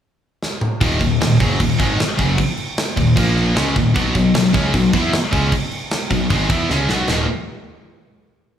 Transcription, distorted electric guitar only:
0.81 D#2 A#2 D#3
1.00 D#2 A#2
1.20 D#2 A#2
1.40 F#2 C#3 F#3
1.59 D#2 A#2
1.79 G#2 D#3 G#3
1.99 muted distorted electric guitar stroke
2.18 F#2 C#3 F#3
2.97 D#2 A#2
3.16 A#2 F3 A#3
3.55 C#3 G#3 C#4
3.76 D#2 A#2
3.94 B2 F#3 B3
4.16 B2 F#3
4.34 B2 F#3
4.53 C#3 G#3 C#4
4.75 B2 F#3
4.93 E3 B3 E4
5.14 muted distorted electric guitar stroke
5.32 C#3 G#3 C#4
6.11 B2 F#3
6.30 G#2 D#3 G#3
6.50 E3 B3 E4
6.70 C#3 G#3 C#4
6.89 B2 F#3 B3
7.08 D#2 A#2 D#3

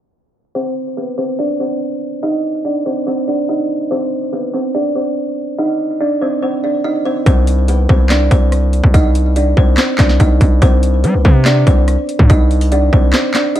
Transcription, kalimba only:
0.55 C4 C5
0.97 B3 B4
1.18 C4 C5
1.39 D4 D5
1.60 C4 C5
2.23 D#4 D#5
2.65 D4 D5
2.86 C4 C5
3.07 C4 C5
3.28 D4 D5
3.49 D#4 D#5
3.91 C4 C5
4.33 B3 B4
4.54 C4 C5
4.75 D4 D5
4.96 C4 C5
5.58 D#4 D#5
6.01 D4 D5
6.22 C4 C5
6.43 C4 C5
6.64 D4 D5
6.84 D#4 D#5
7.05 C4 C5
7.26 C4 C5
7.69 B3 B4
7.89 C4 C5
8.10 D4 D5
8.31 C4 C5
8.94 D#4 D#5
9.36 D4 D5
9.57 C4 C5
9.78 C4 C5
9.99 D4 D5
10.20 D#4 D#5
10.62 C4 C5
11.04 B3 B4
11.25 C4 C5
11.46 D4 D5
11.67 C4 C5
12.30 D#4 D#5
12.72 D4 D5
12.93 C4 C5
13.14 C4 C5
13.35 D4 D5
13.56 D#4 D#5

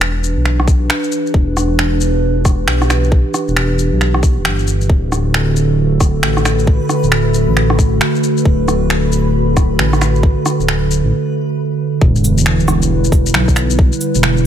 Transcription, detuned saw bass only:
Already playing: E1
0.37 B1
1.34 E1
2.68 B1
3.48 E1
3.92 B1
4.37 D1
4.46 G1
4.89 D1
6.23 A1
7.03 D1
7.48 A1
8.46 D1
9.79 A1
10.59 D1
11.04 A1
12.01 E1
13.35 B1
14.15 E1

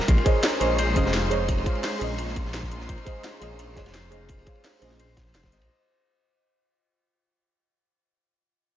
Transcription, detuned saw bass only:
0.08 A#1
0.61 A#1
0.96 F1
2.01 A#1
2.36 A#1
2.89 A#1
3.42 A#1
3.77 F1
4.82 A#1
5.17 A#1
5.35 F1
5.52 G#1
5.61 A#1

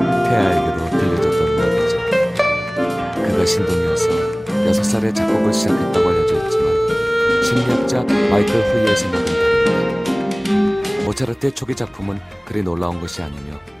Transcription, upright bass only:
Already playing: A#1
0.91 A#1
2.11 A#1
3.30 A#1
4.48 E1
5.69 A#1
6.88 D#2
7.94 muted upright bass stroke
8.08 G#2
8.47 G2
8.86 F2
9.26 D#2
9.65 C2
10.05 G1
10.31 muted upright bass stroke
10.44 G#1
10.71 muted upright bass stroke
10.85 C2
10.98 G#1

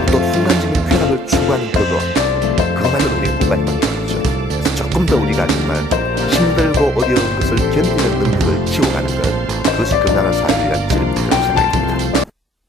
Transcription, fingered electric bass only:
0.08 F2
0.34 G2
0.49 F2
0.75 E2
0.91 F1
1.33 F1
1.74 F2
2.16 C2
2.58 F2
3.00 C#2
3.41 D2
3.83 A1
4.24 C2
4.50 D2
4.66 C#2
5.07 D2
5.49 D2
5.92 A#1
6.32 B1
6.74 C2
7.16 G1
7.57 A1
7.82 A#1
7.99 C2
8.41 F1
8.82 C2
9.24 A#1
9.48 A1
9.65 A1
10.07 A#1
10.48 A1
10.74 G1
10.90 C2
11.16 A#1
11.32 B1
11.73 C2
12.14 C2

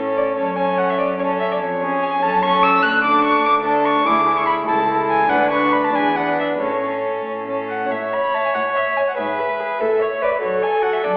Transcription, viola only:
Already playing: C#4
0.38 C#4
0.57 C#4
1.19 C#4
1.81 C#4
2.22 C#4
2.43 C#4
3.04 D4
3.65 D4
4.06 E4
4.26 E4
4.67 E4
4.88 E4
5.30 D4
5.52 D4
5.94 D4
6.15 D4
6.60 C#4
6.80 C#4
7.47 C#4
7.91 C#5
9.17 B4
9.80 A4
10.02 C#5
10.22 B4
10.43 A4

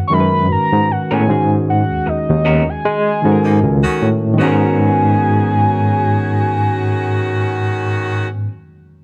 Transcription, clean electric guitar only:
1.11 B3 C#4 F#4 A#4
2.06 muted clean electric guitar stroke
2.45 B3 C#4 F#4 A#4
4.38 B3 C#4 F#4
4.44 A#4

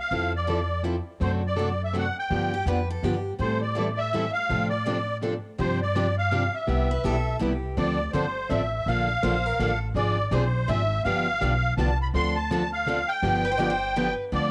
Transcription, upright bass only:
0.11 F2
1.21 F#2
2.31 G2
2.66 F2
3.03 G2
3.39 A2
4.50 A2
5.59 G2
6.68 C2
7.04 B1
7.42 C2
7.77 D2
8.14 G1
8.50 A1
8.86 A#1
9.23 A#1
9.59 A1
9.95 G#1
10.31 B1
10.68 G#1
11.05 G1
11.41 B1
11.77 C2
12.14 D2
13.22 G1
14.32 D2

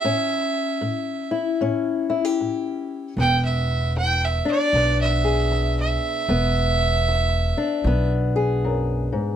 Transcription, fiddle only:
Already playing: E5
3.20 G5
3.45 E5
3.97 G5
4.24 E5
4.50 D5
5.01 E5
5.80 E5

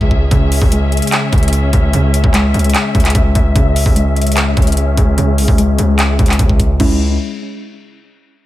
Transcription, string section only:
Already playing: C#4 G#4 E5
0.31 C#4 E5
3.56 C#4 G#4
6.80 C#3 G#3 E4

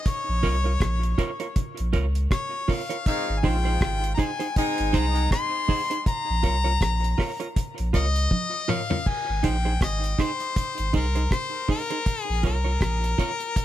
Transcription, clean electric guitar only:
0.43 F4 A#4 C#5
0.64 F4 A#4 C#5
1.18 F4 A#4 C#5
1.40 F4 A#4 C#5
1.93 F4 A#4 C#5
2.68 F4 A#4 C#5
2.89 F4 A#4 C#5
3.43 D#4 G#4 C5
3.65 D#4 G#4 C5
4.18 D#4 G#4 C5
4.39 D#4 G#4 C5
4.93 D#4 G#4 C5
5.68 D#4 G#4 C5
5.90 D#4 G#4 C5
6.43 F4 A#4 C#5
6.64 F4 A#4 C#5
7.18 F4 A#4 C#5
7.40 F4 A#4 C#5
7.93 F4 A#4 C#5
8.68 F4 A#4 C#5
8.90 F4 A#4 C#5
9.43 D#4 G#4 C5
9.65 D#4 G#4 C5
10.18 D#4 G#4 C5
10.93 D#4 G#4 C5
11.15 D#4 G#4 C5
11.68 D#4 G#4 C5
11.90 D#4 G#4 C5
12.43 F4 A#4 C#5
12.64 F4 A#4 C#5
13.18 F4 A#4 C#5

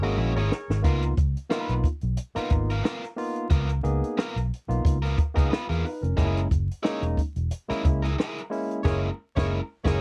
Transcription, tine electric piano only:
0.02 G#3 A#3 C#4 F#4
0.82 A#3 B3 D#4 F4
1.49 A#3 B3 D#4 F4
2.35 A#3 B3 D#4 F4
3.16 A#3 B3 D#4 F4
3.83 A#3 B3 D#4 G#4
4.68 A#3 B3 D#4 F4
5.34 A#3 B3 D#4 G#4
5.69 B3 G#4
5.84 D#4 B4
6.02 C#4 A#4
6.16 G#3 A#3 C#4 E4
6.83 G#3 A#3 C#4 D#4
7.69 G#3 A#3 C#4 E4
8.50 G#3 A#3 C#4 E4
8.84 G#3 A#3 C#4 E4
9.36 G#3 A#3 C#4 E4
9.84 G#3 A#3 C#4 F#4

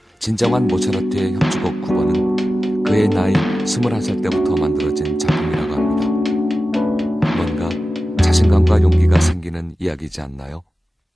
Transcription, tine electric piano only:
0.43 G3 B3 D4 F#4
1.89 G3 B3 D4 F#4
2.85 G3 B3 D4 A4
4.30 A3 C#4 D4 F#4
5.77 A3 C#4 D4 F#4
6.73 A3 C#4 D4 B4
8.18 G3 B3 D4 F#4

